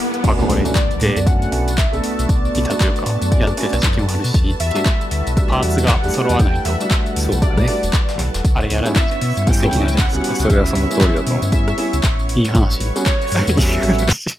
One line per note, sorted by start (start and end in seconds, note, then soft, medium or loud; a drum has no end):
0.00 0.20 G3 medium
0.00 0.20 E4 medium
0.00 1.75 E4 medium
0.00 0.20 A4 medium
0.00 0.20 B4 medium
0.00 1.16 B4 medium
0.00 0.20 F#5 medium
0.00 0.91 F#5 medium
0.00 0.25 D6 medium
0.00 riser medium
0.14 closed hi-hat medium
0.23 0.45 B1 loud
0.23 0.59 A3 loud
0.23 5.33 B3 medium
0.23 4.30 B3 medium
0.23 0.59 C#4 medium
0.23 0.59 D4 loud
0.23 0.59 F#4 loud
0.23 8.41 A4 medium
0.23 8.41 B4 medium
0.23 8.46 A5 medium
0.23 kick loud
0.23 closed hi-hat medium
0.23 tambourine medium
0.23 crash loud
0.23 impact medium
0.40 5.51 F#4 medium
0.40 tambourine soft
0.50 0.61 B1 medium
0.50 open hi-hat loud
0.50 tambourine medium
0.65 0.75 A3 loud
0.65 0.75 C#4 medium
0.65 0.76 D4 medium
0.65 0.76 F#4 loud
0.65 closed hi-hat medium
0.65 tambourine medium
0.75 1.28 D5 loud
0.75 kick loud
0.75 snare loud
0.75 clap loud
0.75 closed hi-hat medium
0.75 tambourine medium
0.91 closed hi-hat soft
0.91 tambourine soft
1.00 1.13 A2 medium
1.00 5.85 C#6 medium
1.00 snare soft
1.00 open hi-hat loud
1.00 tambourine medium
1.16 1.48 F#2 medium
1.16 closed hi-hat medium
1.16 tambourine medium
1.26 1.49 A3 loud
1.26 1.50 C#4 medium
1.26 1.50 D4 medium
1.26 1.50 F#4 loud
1.26 1.79 F#5 loud
1.26 kick loud
1.26 closed hi-hat medium
1.26 tambourine medium
1.42 closed hi-hat soft
1.42 tambourine soft
1.52 1.87 B1 medium
1.52 1.68 A3 medium
1.52 1.68 C#4 medium
1.52 1.68 D4 medium
1.52 1.68 F#4 medium
1.52 open hi-hat loud
1.52 tambourine medium
1.68 closed hi-hat soft
1.68 closed hi-hat medium
1.68 tambourine medium
1.78 2.31 E5 loud
1.78 kick loud
1.78 snare loud
1.78 clap loud
1.78 closed hi-hat medium
1.78 tambourine medium
1.92 2.01 B1 medium
1.92 2.66 A3 medium
1.92 2.66 B3 medium
1.92 2.67 D4 medium
1.92 2.67 A4 loud
1.92 closed hi-hat soft
1.92 tambourine soft
2.04 open hi-hat loud
2.04 tambourine medium
2.19 2.27 B1 loud
2.19 snare soft
2.19 closed hi-hat medium
2.19 tambourine medium
2.29 2.50 B1 loud
2.29 3.31 D5 loud
2.29 kick loud
2.29 closed hi-hat medium
2.29 tambourine medium
2.45 tambourine soft
2.55 2.66 B1 medium
2.55 snare soft
2.55 open hi-hat loud
2.55 tambourine medium
2.69 3.29 A3 medium
2.69 3.29 B3 medium
2.69 3.29 D4 medium
2.69 3.30 F#4 medium
2.69 closed hi-hat medium
2.69 tambourine medium
2.80 kick loud
2.80 snare loud
2.80 clap loud
2.80 closed hi-hat medium
2.80 tambourine medium
2.96 closed hi-hat soft
2.96 tambourine soft
3.06 3.18 A2 medium
3.06 open hi-hat loud
3.06 tambourine medium
3.22 3.53 F#2 medium
3.22 closed hi-hat medium
3.22 tambourine medium
3.31 3.47 A3 medium
3.31 3.47 C#4 medium
3.31 3.47 D4 medium
3.31 3.48 F#4 loud
3.31 4.05 D5 medium
3.31 kick loud
3.31 closed hi-hat medium
3.31 tambourine medium
3.47 cross-stick medium
3.47 closed hi-hat soft
3.47 tambourine soft
3.57 3.73 A3 medium
3.57 3.73 C#4 medium
3.57 3.73 D4 medium
3.57 3.73 F#4 medium
3.57 open hi-hat loud
3.57 open hi-hat medium
3.73 3.81 B1 loud
3.73 closed hi-hat medium
3.73 tambourine medium
3.83 4.18 F#2 medium
3.83 kick loud
3.83 snare loud
3.83 clap loud
3.83 closed hi-hat medium
3.83 tambourine medium
3.99 tambourine soft
4.09 open hi-hat loud
4.09 tambourine medium
4.24 4.32 B2 medium
4.24 snare soft
4.24 closed hi-hat medium
4.24 tambourine medium
4.34 4.55 E2 loud
4.34 8.41 G3 medium
4.34 9.60 E4 medium
4.34 8.41 F#5 medium
4.34 kick loud
4.34 closed hi-hat medium
4.34 tambourine medium
4.50 tambourine soft
4.60 4.72 E2 medium
4.60 5.33 E5 loud
4.60 open hi-hat loud
4.60 tambourine medium
4.65 9.38 B4 medium
4.75 4.86 G3 medium
4.75 4.86 A3 medium
4.75 4.86 D4 medium
4.75 4.86 F#4 loud
4.75 9.70 F#5 medium
4.75 closed hi-hat medium
4.75 tambourine medium
4.86 kick loud
4.86 snare loud
4.86 clap loud
4.86 closed hi-hat medium
4.86 tambourine medium
5.01 closed hi-hat soft
5.01 tambourine soft
5.11 5.23 D2 medium
5.11 snare soft
5.11 open hi-hat loud
5.11 tambourine medium
5.27 5.58 B1 medium
5.27 closed hi-hat medium
5.27 tambourine medium
5.36 5.60 G3 loud
5.36 5.60 A3 medium
5.36 5.60 D4 medium
5.36 5.60 F#4 loud
5.36 5.90 E5 loud
5.36 kick loud
5.36 closed hi-hat medium
5.36 tambourine medium
5.52 closed hi-hat soft
5.52 tambourine soft
5.62 5.98 E2 medium
5.62 5.78 G3 medium
5.62 5.78 A3 medium
5.62 5.78 D4 medium
5.62 5.78 F#4 medium
5.62 open hi-hat loud
5.62 tambourine medium
5.78 closed hi-hat soft
5.78 closed hi-hat medium
5.78 tambourine medium
5.88 6.41 F#5 loud
5.88 kick loud
5.88 snare loud
5.88 clap loud
5.88 closed hi-hat medium
5.88 tambourine medium
6.03 6.11 E2 medium
6.03 6.76 G3 medium
6.03 6.77 A3 medium
6.03 6.77 D4 medium
6.03 6.77 G4 loud
6.03 closed hi-hat soft
6.03 tambourine soft
6.14 open hi-hat loud
6.14 tambourine medium
6.29 6.37 E2 medium
6.29 snare soft
6.29 closed hi-hat medium
6.29 tambourine medium
6.39 6.60 E2 loud
6.39 6.65 G5 loud
6.39 kick loud
6.39 closed hi-hat medium
6.39 tambourine medium
6.55 tambourine soft
6.65 6.77 E2 medium
6.65 7.13 E5 loud
6.65 snare soft
6.65 open hi-hat loud
6.65 tambourine medium
6.79 7.39 G3 medium
6.79 7.39 A3 medium
6.79 7.40 D4 medium
6.79 7.40 F#4 medium
6.79 closed hi-hat medium
6.79 tambourine medium
6.91 kick loud
6.91 snare loud
6.91 clap loud
6.91 closed hi-hat medium
6.91 tambourine medium
7.06 closed hi-hat soft
7.06 tambourine soft
7.16 7.28 D2 medium
7.16 open hi-hat loud
7.16 tambourine medium
7.32 7.64 B1 medium
7.32 closed hi-hat medium
7.32 tambourine medium
7.41 7.57 G3 medium
7.41 7.57 A3 medium
7.41 7.58 D4 medium
7.41 7.58 F#4 loud
7.41 8.15 D5 loud
7.41 kick loud
7.41 closed hi-hat medium
7.41 tambourine medium
7.57 kick medium
7.57 cross-stick medium
7.57 closed hi-hat soft
7.57 tambourine soft
7.67 7.83 G3 medium
7.67 7.83 A3 medium
7.67 7.83 D4 medium
7.67 7.84 F#4 loud
7.67 open hi-hat loud
7.67 open hi-hat medium
7.83 7.91 E1 loud
7.83 closed hi-hat soft
7.83 tambourine medium
7.93 kick loud
7.93 snare loud
7.93 clap loud
7.93 closed hi-hat medium
7.93 tambourine medium
8.09 snare loud
8.09 tambourine medium
8.09 tambourine soft
8.19 8.31 B1 medium
8.19 snare loud
8.19 open hi-hat loud
8.19 tambourine medium
8.34 8.42 E1 loud
8.34 snare loud
8.34 closed hi-hat medium
8.34 tambourine medium
8.44 8.65 C#2 loud
8.44 12.25 B3 medium
8.44 12.99 C#4 medium
8.44 12.25 E4 medium
8.44 14.13 C#5 medium
8.44 14.13 C#6 medium
8.44 kick loud
8.44 closed hi-hat medium
8.44 tambourine medium
8.61 tambourine soft
8.70 8.82 C#2 medium
8.70 12.29 B5 medium
8.70 open hi-hat loud
8.70 tambourine medium
8.85 8.96 G3 medium
8.85 8.96 B3 medium
8.85 8.96 C#4 medium
8.85 8.96 E4 loud
8.85 closed hi-hat soft
8.85 tambourine medium
8.96 9.49 E5 loud
8.96 kick loud
8.96 snare loud
8.96 clap loud
8.96 closed hi-hat medium
8.96 tambourine medium
9.06 13.68 C#5 medium
9.11 closed hi-hat soft
9.11 tambourine soft
9.21 9.33 B2 medium
9.21 snare soft
9.21 open hi-hat loud
9.21 tambourine medium
9.37 9.69 G2 medium
9.37 closed hi-hat medium
9.37 tambourine medium
9.46 9.70 G3 loud
9.46 9.70 B3 medium
9.46 9.70 C#4 medium
9.46 9.71 E4 loud
9.46 10.00 G5 loud
9.46 kick loud
9.46 closed hi-hat medium
9.46 tambourine medium
9.63 closed hi-hat soft
9.63 tambourine soft
9.72 10.08 C#2 medium
9.72 9.88 G3 medium
9.72 9.88 B3 medium
9.72 9.88 C#4 medium
9.72 9.89 E4 medium
9.72 open hi-hat loud
9.72 tambourine medium
9.88 closed hi-hat soft
9.88 tambourine medium
9.98 10.51 F#5 loud
9.98 kick loud
9.98 snare loud
9.98 clap loud
9.98 closed hi-hat medium
9.98 tambourine medium
10.13 10.21 C#2 medium
10.13 10.86 G3 medium
10.13 10.87 B3 medium
10.13 10.87 C#4 medium
10.13 10.88 F#4 loud
10.13 closed hi-hat soft
10.13 tambourine soft
10.24 open hi-hat loud
10.24 tambourine medium
10.39 10.47 C#2 loud
10.39 snare soft
10.39 closed hi-hat medium
10.39 tambourine medium
10.50 10.70 C#2 loud
10.50 11.52 E5 loud
10.50 kick loud
10.50 closed hi-hat medium
10.50 tambourine medium
10.66 tambourine soft
10.75 10.87 C#2 medium
10.75 snare soft
10.75 open hi-hat loud
10.75 tambourine medium
10.90 11.49 G3 medium
10.90 11.50 B3 medium
10.90 11.50 C#4 medium
10.90 11.50 E4 medium
10.90 closed hi-hat medium
10.90 tambourine medium
11.01 kick loud
11.01 snare loud
11.01 clap loud
11.01 closed hi-hat medium
11.01 tambourine medium
11.16 closed hi-hat soft
11.16 tambourine soft
11.27 11.38 B2 medium
11.27 open hi-hat loud
11.27 tambourine medium
11.42 11.74 G2 medium
11.42 closed hi-hat medium
11.42 tambourine medium
11.52 11.68 G3 loud
11.52 11.68 B3 medium
11.52 11.68 C#4 medium
11.52 11.68 E4 loud
11.52 12.25 E5 medium
11.52 kick loud
11.52 closed hi-hat medium
11.52 tambourine medium
11.68 cross-stick medium
11.68 closed hi-hat soft
11.68 tambourine soft
11.77 11.93 G3 medium
11.77 11.93 B3 medium
11.77 11.94 C#4 medium
11.77 11.94 E4 loud
11.77 open hi-hat loud
11.77 open hi-hat medium
11.93 12.01 C#2 loud
11.93 closed hi-hat medium
11.93 tambourine medium
12.03 12.38 A1 medium
12.03 kick loud
12.03 snare loud
12.03 clap loud
12.03 closed hi-hat medium
12.03 tambourine medium
12.19 tambourine soft
12.29 14.13 G3 medium
12.29 14.13 A4 medium
12.29 14.13 B4 medium
12.29 14.13 F#5 medium
12.29 open hi-hat loud
12.29 tambourine medium
12.45 12.52 A2 medium
12.45 snare medium
12.45 closed hi-hat medium
12.45 tambourine medium
12.55 12.75 A1 loud
12.55 kick loud
12.55 closed hi-hat medium
12.55 tambourine medium
12.62 14.13 E5 medium
12.62 14.13 B5 medium
12.71 tambourine soft
12.80 12.92 A1 medium
12.80 open hi-hat loud
12.80 tambourine medium
12.95 13.06 G3 loud
12.95 13.06 B3 medium
12.95 13.06 C#4 medium
12.95 13.07 F#4 loud
12.95 closed hi-hat medium
12.95 tambourine medium
13.06 13.59 C#5 loud
13.06 kick loud
13.06 snare loud
13.06 clap loud
13.06 closed hi-hat medium
13.06 tambourine medium
13.22 closed hi-hat soft
13.22 tambourine soft
13.32 13.43 G2 medium
13.32 snare soft
13.32 open hi-hat loud
13.32 tambourine medium
13.47 13.79 E2 medium
13.47 closed hi-hat medium
13.47 tambourine medium
13.57 13.80 G3 loud
13.57 13.80 B3 medium
13.57 13.81 C#4 medium
13.57 13.81 F#4 loud
13.57 14.10 E5 loud
13.57 kick loud
13.57 closed hi-hat medium
13.57 tambourine medium
13.73 closed hi-hat soft
13.73 tambourine soft
13.82 14.13 A1 medium
13.82 13.98 G3 medium
13.82 13.98 B3 medium
13.82 13.99 C#4 medium
13.82 13.99 F#4 medium
13.82 open hi-hat loud
13.82 tambourine medium
13.99 closed hi-hat soft
13.99 closed hi-hat medium
13.99 tambourine medium
14.09 14.13 F#5 loud
14.09 kick loud
14.09 snare loud
14.09 clap loud
14.09 closed hi-hat medium
14.09 tambourine medium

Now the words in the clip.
憧れていたというか、やってた時期もあるしっていう、パーツが揃わないと、そうだね。うん。あれやらないじゃないですか。できないじゃないですか。それはその通りだと思う。いい話ですね。話。